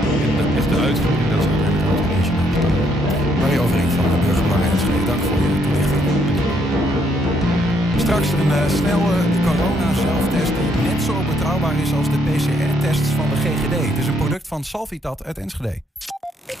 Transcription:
<<
  \new Staff \with { instrumentName = "Distorted electric guitar" } { \clef bass \time 4/4 \key d \minor \tempo 4 = 88 <d, a, d>4. <gis, dis gis>4. <f, c f>8. <a, e>16 | <d, a, d>4 <f, c f>4. <d, a,>16 <c g c'>8 <d, a, d>8. | <g, d g>4. <cis gis cis'>4. <bes, f bes>8. <d a>16 | <g, d g>4 <bes, f bes>4 <c g c'>4 <bes, f bes>8 <d, a, d>8~ |
<d, a, d>1 | }
  \new Staff \with { instrumentName = "Distorted electric guitar" } { \clef bass \time 4/4 \key d \minor <d, a, d>4. <gis, dis gis>4. <f, c f>8. <a, e>16 | <d, a, d>4 <f, c f>4. <d, a,>16 <c g c'>8 <d, a, d>8. | <g, d g>4. <cis gis cis'>4. <bes, f bes>8. <d a>16 | <g, d g>4 <bes, f bes>4 <c g c'>4 <bes, f bes>8 <d, a, d>8~ |
<d, a, d>1 | }
  \new Staff \with { instrumentName = "Fingered electric bass" } { \clef bass \time 4/4 \key d \minor d,,4. gis,,4. f,,8. a,,16 | d,,4 f,,4. d,,16 c,8 d,,8. | g,,4. cis,4. bes,,8. d,16 | g,,4 bes,,4 c,4 bes,,8 d,,8~ |
d,,1 | }
  \new DrumStaff \with { instrumentName = "Drums" } \drummode { \time 4/4 <cymc bd tomfh>8 toml16 tomfh16 <sn tomfh>8 <bd tomfh>8 <tomfh toml>16 tomfh8 <tomfh toml>16 bd8. <bd tomfh>16 | <bd tomfh>8 toml16 tomfh16 <sn tomfh>8 tomfh8 <tomfh toml>8 <bd toml>16 <tomfh toml>16 sn16 <bd tomfh>8 tomfh16 | <bd tomfh>8 toml16 tomfh16 <sn tomfh>8 <bd tomfh>8 <tomfh toml>16 tomfh8 <tomfh toml>16 bd8. <bd tomfh>16 | <bd tomfh>8 toml16 tomfh16 <sn tomfh>8 tomfh8 <bd tomfh toml>8 toml16 <tomfh toml>16 sn16 tomfh16 <cymc bd>8 |
r4 r4 r4 r4 | }
>>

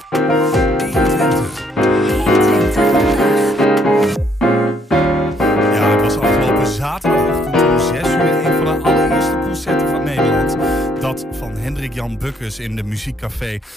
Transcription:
\new Staff \with { instrumentName = "Grand piano" } { \time 4/4 \key ees \major \tempo 4 = 182 << { r1 | r2 r8 aes''8 ges''8 ees''8 | r1 | r1 |
r1 | r4. d''8 e''8 fis''8 gis''8 e''8 | r1 | r1 |
r1 | r1 | } \\ { r16 <ees bes c' f' g'>16 r16 <ees bes c' f' bes'>8 r16 <ees bes c' f' g'>4 r16 <ees bes c' f' g'>8 r16 <ees bes c' f' bes'>8 | r4 r16 <aes, bes c' ees' ges'>4 r8 <aes, bes c' ees' ges'>4 r16 | r16 <des aes bes ees' f'>16 r16 <des aes bes ees' f'>8 r16 <des aes bes ees' g'>4 r16 <des aes bes ees' g'>8 r16 <des aes bes ees' aes'>8 | r4 r16 <bes, aes c' des' f'>8. r8. <ees, g des' f'>4 r16 |
r16 <aes, bes c' d' ees' g'>16 r16 <aes, bes c' d' ees' g'>8 r16 <aes, bes c' d' ees' aes'>4 r16 <aes, bes c' d' ees' f'>8 r16 <aes, bes c' d' ees' g'>8 | r4 r16 <e b d' fis' gis'>4 r8 <e b d' fis' bes'>4 r16 | r16 <ees bes c' f' g'>16 r16 <ees bes c' f' g'>8 r16 <ees bes c' f' g'>4 r16 <ees bes c' f' g'>8 r16 <ees bes c' f' bes'>8~ | <ees bes c' f' bes'>8. r8 <ees bes c' f' g'>4 r8 <ees bes c' f' g'>4 r16 |
<ees bes c' f' g'>1~ | <ees bes c' f' g'>1 | } >> }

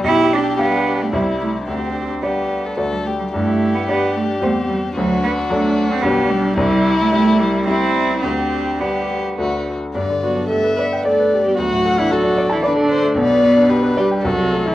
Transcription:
<<
  \new Staff \with { instrumentName = "Violin" } { \time 3/4 \key g \major \tempo 4 = 110 g'2 e'4 | g'4 g'8. a'16 a'8 g'8 | g'2. | fis'2 g'4 |
e'2 e'4 | g'4 g'4 fis'8 r8 | d''4 e''4 d''4 | fis''4 a'4 b'8 c''8 |
d''4 b'4 a'4 | }
  \new Staff \with { instrumentName = "Viola" } { \time 3/4 \key g \major g'4 d'4 e'4 | d'2~ d'8 r8 | e'4 d'4 c'4 | d'2. |
e'2 e'4 | d'2~ d'8 r8 | d'8 fis'8 a'8 b'8 a'8. g'16 | fis'8. e'16 fis'8. e'16 d'4 |
b4. g'8 fis'8. e'16 | }
  \new Staff \with { instrumentName = "Grand piano" } { \time 3/4 \key g \major b,,4 <g g' f''>4 <c, g g' e''>4 | d,4 <g g' d''>4 <d, a fis' d''>4 | g,4 <g g' d''>4 <e, g g' c''>4 | d,4 <fis d' a'>4 <b,, g d' g'>4 |
c,4 <g e' g'>4 <g e' g'>4 | d,4 <g d' g'>4 <d, a d' fis'>4 | g,16 d16 b16 d'16 g'16 b'16 d''16 g''16 d''16 b'16 g'16 b16 | d,16 a,16 a16 d'16 a'16 d'16 d''16 a''16 d''16 a'16 d'16 a16 |
b,,16 b,16 b16 d'16 g'16 b'16 d''16 g''16 c,16 c16 a16 e'16 | }
  \new Staff \with { instrumentName = "Cello" } { \time 3/4 \key g \major e'8 d'8 b8. a16 g8 a8 | c'4 b4 r16 g16 a16 g16 | a8. b16 b8 a8 a8 g8 | fis8 b8 a8. c'16 b8 g8 |
g8. a16 a8 g8 c'4 | c'4 b4. r8 | d8 fis8 a8 b8 a8. g16 | fis8. e16 fis8. e16 d4 |
b,4. g8 fis8. e16 | }
>>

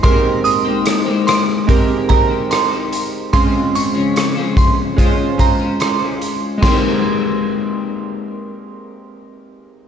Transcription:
<<
  \new Staff \with { instrumentName = "Synth bell" } { \time 4/4 \key aes \major \tempo 4 = 73 c'''8 ees'''8. r16 c'''16 r8. bes''8 c'''8. r16 | c'''8 des'''8. r16 c'''16 r8. bes''8 c'''8. r16 | c'''2. r4 | }
  \new Staff \with { instrumentName = "Clean electric guitar" } { \time 4/4 \key aes \major <bes ees' g' c''>8. <aes bes ees' g' c''>8 <aes bes ees' g' c''>8. <bes ees' g' c''>8. <ees' g' c''>8 <ees' g' c''>8. | <aes des' f' c''>8. <des f aes des' f'>8 <des f aes des' f' c''>8. <aes des' f' c''>8. <aes des' f' c''>8 <aes des' f' c''>8. | <aes bes ees' g' c''>1 | }
  \new Staff \with { instrumentName = "Synth keys" } { \time 4/4 \key aes \major <aes bes c' g' bes'>2 <aes c' g' bes'>8 <aes c' g' bes'>4. | <aes c' des' f'>2 <aes des' f' c''>8 <aes des' f' c''>4. | <aes c' g' bes'>1 | }
  \new DrumStaff \with { instrumentName = "Drums" } \drummode { \time 4/4 <hh bd>8 hh8 <hh ss>8 <hh ss>8 <hh bd>8 <hh bd>8 <hh ss>8 hh8 | <hh bd>8 hh8 <hh ss>8 <hh bd>8 <hh bd>8 <hh bd>8 <hh ss>8 hh8 | <cymc bd sn>4 r4 r4 r4 | }
>>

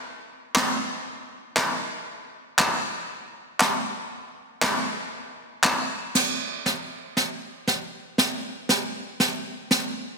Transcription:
\new DrumStaff \with { instrumentName = "Drums" } \drummode { \time 4/4 \tempo 4 = 118 r4 <hc sn>4 r4 <hc sn>4 | r4 <hc sn>4 r4 <hc sn>4 | r4 <hc sn>4 r4 <hc sn>4 | <cymc sn>4 sn4 sn4 sn4 |
sn4 sn4 sn4 sn4 | }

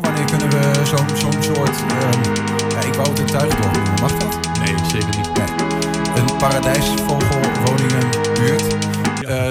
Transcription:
<<
  \new Staff \with { instrumentName = "Grand piano" } { \time 4/4 \key gis \minor \tempo 4 = 130 <gis, dis ais b gis'>2.~ <gis, dis ais b gis'>8 <gis, dis ais b gis'>8 | <gis, dis ais b gis'>2.~ <gis, dis ais b gis'>8 <dis ais b gis'>8 | <e gis b gis'>2.~ <e gis b gis'>8 <e gis b gis'>8 | <e gis cis' gis'>2.~ <e gis cis' gis'>8 <e gis cis' gis'>8 |
<gis, dis ais b gis'>2.~ <gis, dis ais b gis'>8 <gis, dis ais b gis'>8 | }
  \new Staff \with { instrumentName = "String section" } { \clef bass \time 4/4 \key gis \minor << { ais'1~ | ais'1 | gis'1~ | gis'1 |
ais'1 | } \\ { <gis, dis>1~ | <gis, dis>1 | <e, e>1 | <cis, cis e'>1 |
<gis, dis>1 | } >> }
  \new DrumStaff \with { instrumentName = "Drums" } \drummode { \time 4/4 hh16 hh16 hh16 hh16 hh16 hh16 hh16 hh16 hh16 hh16 hh16 hh16 hh16 hh16 hh16 hh16 | hh16 hh16 hh16 hh16 hh16 hh16 hh16 hh16 hh16 hh16 hh16 hh16 hh16 hh16 hh16 hh16 | hh16 hh16 hh16 hh16 hh16 hh16 hh16 hh16 hh16 hh16 hh16 hh16 hh16 hh16 hh16 hh16 | hh16 hh16 hh16 hh16 hh16 hh16 hh16 hh16 hh16 hh16 hh16 hh16 hh16 hh16 hh16 hh16 |
hh16 hh16 hh16 hh16 hh16 hh16 hh16 hh16 hh16 hh16 hh16 hh16 hh16 hh16 hh16 hh16 | }
>>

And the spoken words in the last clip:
Wanneer kunnen we zo'n zo'n soort... Um, ja, ik wou het een tuigdorp noemen. Mag dat? Nee, zeker niet. Nee. Een paradijsvogelwoningenbuurt ja.